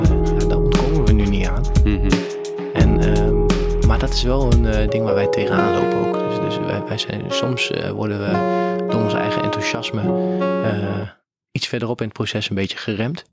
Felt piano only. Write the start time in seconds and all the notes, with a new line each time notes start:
0.00 E3 D#4
0.07 F#4 G#4
2.76 E3 D#4
2.83 F#4 G#4
4.88 C#5
5.08 B4
5.22 G#4
5.43 F#4
5.51 F#3
5.55 F4 G#4
5.63 A#4
8.27 F#3 F4
8.35 G#4
8.39 C#5
10.03 F#3 F4 G#4
10.08 C#5